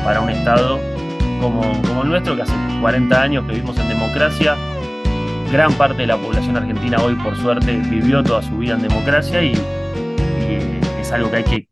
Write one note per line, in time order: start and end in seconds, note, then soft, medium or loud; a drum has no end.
0.00 0.98 C#2 medium
0.00 0.32 F#2 medium
0.00 0.33 C#3 medium
0.00 0.33 E3 medium
0.00 0.32 A#3 medium
0.00 0.32 C#4 medium
0.00 0.31 F#4 medium
0.00 0.33 F#5 loud
0.13 snare soft
0.32 0.54 E3 soft
0.32 0.55 A#3 soft
0.32 0.56 C#4 medium
0.32 0.55 F#4 medium
0.32 0.55 E5 medium
0.32 snare soft
0.55 0.96 E3 medium
0.55 0.97 A#3 medium
0.55 0.96 C#4 medium
0.55 0.95 F#4 medium
0.55 0.97 C#5 medium
0.55 snare loud
0.55 hi-hat pedal medium
0.96 1.20 E3 soft
0.96 1.20 C#4 soft
0.96 1.20 F#4 soft
0.96 1.60 B4 medium
0.96 snare soft
1.09 snare soft
1.20 2.27 B1 medium
1.20 1.61 B2 medium
1.20 1.61 F#3 medium
1.20 1.61 B3 medium
1.20 1.60 D4 medium
1.20 1.59 F#4 medium
1.20 kick loud
1.20 snare soft
1.40 snare soft
1.60 1.83 B3 soft
1.60 1.84 D4 soft
1.60 1.84 F#4 medium
1.60 1.83 A4 medium
1.60 snare soft
1.73 snare soft
1.83 2.25 F#3 medium
1.83 2.25 B3 medium
1.83 2.25 D4 medium
1.83 2.05 F4 medium
1.83 2.24 F#4 medium
1.83 snare loud
1.83 hi-hat pedal medium
2.06 2.26 D4 medium
2.25 2.48 B3 soft
2.25 2.48 D4 medium
2.25 2.48 F#4 medium
2.25 2.47 A4 medium
2.25 snare soft
2.48 3.03 B1 medium
2.48 2.89 B2 medium
2.48 2.89 F#3 medium
2.48 2.89 B3 medium
2.48 2.88 D4 medium
2.48 2.69 F4 medium
2.48 2.86 F#4 medium
2.48 kick loud
2.48 snare soft
2.68 2.88 D4 medium
2.68 snare soft
2.88 3.10 B3 soft
2.88 3.12 D4 medium
2.88 3.62 D4 medium
2.88 3.12 F#4 medium
2.88 snare soft
3.11 3.67 C#2 medium
3.11 3.52 F#3 medium
3.11 3.53 B3 medium
3.11 3.52 D4 medium
3.11 3.51 F#4 medium
3.11 snare loud
3.11 hi-hat pedal medium
3.52 3.76 B3 soft
3.52 3.76 D4 soft
3.52 3.76 F#4 medium
3.52 snare soft
3.65 snare soft
3.75 4.83 D2 medium
3.75 4.17 D3 medium
3.75 4.17 F#3 medium
3.75 4.17 A3 medium
3.75 4.16 D4 medium
3.75 4.15 F#4 medium
3.75 4.20 E5 loud
3.75 kick medium
3.75 snare soft
3.97 snare soft
4.16 4.39 A3 soft
4.16 4.40 D4 soft
4.16 4.40 F#4 soft
4.16 4.83 D5 loud
4.16 snare soft
4.30 snare soft
4.39 4.81 F#3 medium
4.39 4.81 A3 medium
4.39 4.81 D4 medium
4.39 4.80 F#4 medium
4.39 snare loud
4.39 hi-hat pedal medium
4.81 5.04 A3 soft
4.81 5.05 D4 soft
4.81 5.04 F#4 soft
4.81 5.47 B4 medium
4.81 snare soft
5.04 6.12 A1 medium
5.04 5.45 D3 medium
5.04 5.46 F#3 medium
5.04 5.46 A3 medium
5.04 5.45 D4 medium
5.04 5.44 F#4 medium
5.04 kick loud
5.04 snare soft
5.26 snare soft
5.45 5.68 A3 soft
5.45 5.68 D4 soft
5.45 5.69 F#4 medium
5.45 6.12 A4 medium
5.45 snare soft
5.68 6.09 F#3 medium
5.68 6.10 A3 medium
5.68 6.10 D4 medium
5.68 6.09 F#4 medium
5.68 snare loud
5.68 hi-hat pedal medium
6.10 6.34 A3 soft
6.10 6.34 D4 soft
6.10 6.33 F#4 soft
6.10 6.74 B4 medium
6.10 snare soft
6.22 snare soft
6.33 7.40 G1 medium
6.33 6.74 G2 medium
6.33 6.74 D3 medium
6.33 6.74 G3 medium
6.33 6.75 B3 medium
6.33 6.74 D4 medium
6.33 6.72 G4 medium
6.33 kick medium
6.33 snare soft
6.54 snare soft
6.74 6.96 G3 soft
6.74 6.97 B3 soft
6.74 6.97 D4 soft
6.74 6.97 F#4 medium
6.74 6.97 G4 medium
6.74 snare soft
6.86 snare soft
6.97 7.38 G3 medium
6.97 7.38 B3 medium
6.97 7.38 D4 medium
6.97 7.18 G4 medium
6.97 7.37 G4 medium
6.97 snare loud
6.97 hi-hat pedal medium
7.19 8.74 G4 medium
7.38 7.61 G3 soft
7.38 7.62 B3 soft
7.38 7.62 D4 medium
7.38 7.61 G4 medium
7.38 snare soft
7.61 8.68 D2 medium
7.61 8.02 G2 medium
7.61 8.03 D3 medium
7.61 8.02 G3 medium
7.61 8.02 B3 medium
7.61 8.01 D4 loud
7.61 8.00 G4 loud
7.61 kick loud
7.61 snare soft
7.82 snare soft
8.01 8.24 G3 soft
8.01 8.24 B3 medium
8.01 8.25 D4 medium
8.01 8.25 G4 medium
8.01 snare soft
8.25 8.66 G3 medium
8.25 8.66 B3 medium
8.25 8.65 D4 medium
8.25 8.64 G4 medium
8.25 snare loud
8.25 hi-hat pedal medium
8.66 8.90 G3 soft
8.66 8.90 B3 medium
8.66 8.90 D4 medium
8.66 8.89 G4 medium
8.66 snare soft
8.78 snare soft
8.89 9.96 F#1 medium
8.89 9.30 F#2 medium
8.89 9.31 C#3 medium
8.89 9.31 E3 medium
8.89 9.31 A#3 medium
8.89 9.30 C#4 medium
8.89 9.29 F#4 medium
8.89 9.08 E5 loud
8.89 kick loud
8.89 snare soft
9.10 snare soft
9.30 9.53 E3 soft
9.30 9.54 A#3 soft
9.30 9.54 C#4 soft
9.30 9.54 F#4 medium
9.30 9.52 C#5 medium
9.30 snare soft
9.54 9.95 E3 medium
9.54 9.95 A#3 medium
9.54 9.94 C#4 medium
9.54 9.93 F#4 medium
9.54 9.96 C#5 medium
9.54 snare loud
9.54 hi-hat pedal medium
9.94 10.17 E3 soft
9.94 10.18 A#3 soft
9.94 10.18 C#4 soft
9.94 10.18 F#4 soft
9.94 10.59 A#4 medium
9.94 snare soft
10.18 11.24 C#2 medium
10.18 10.59 F#2 medium
10.18 10.59 C#3 medium
10.18 10.59 E3 medium
10.18 10.59 A#3 medium
10.18 10.59 C#4 medium
10.18 10.58 F#4 medium
10.18 kick loud
10.18 snare soft
10.39 snare soft
10.59 10.80 E3 soft
10.59 10.81 A#3 soft
10.59 10.82 C#4 soft
10.59 10.82 F#4 medium
10.59 snare soft
10.81 11.23 E3 medium
10.81 11.23 A#3 medium
10.81 11.22 C#4 medium
10.81 11.21 F#4 medium
10.81 11.47 C#5 medium
10.81 snare loud
10.81 hi-hat pedal medium
11.22 11.46 E3 soft
11.22 11.47 A#3 soft
11.22 11.46 C#4 medium
11.22 11.46 F#4 medium
11.22 snare soft
11.35 snare soft
11.46 11.57 B1 medium
11.46 11.57 B2 medium
11.46 11.57 F#3 medium
11.46 11.57 B3 medium
11.46 11.57 D4 medium
11.46 11.57 F#4 medium
11.46 11.57 B4 loud
11.46 kick loud
11.46 snare soft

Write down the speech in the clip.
para un Estado como, como el nuestro, que hace 40 años que vivimos en democracia. Gran parte de la población argentina hoy, por suerte, vivió toda su vida en democracia y, y eh, es algo que hay que,